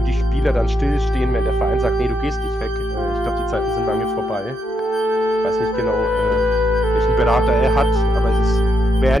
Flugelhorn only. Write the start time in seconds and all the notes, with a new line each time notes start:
0.19 G4
2.97 F4
3.53 G4
4.63 A4
5.73 B4
6.84 A4
7.96 G4
9.07 F4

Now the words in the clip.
die Spieler dann stillstehen, wenn der Verein sagt, nee, du gehst nicht weg, äh, ich glaube, die Zeiten sind lange vorbei. Ich weiß nicht genau, äh, welchen Berater er hat, aber es wäre ja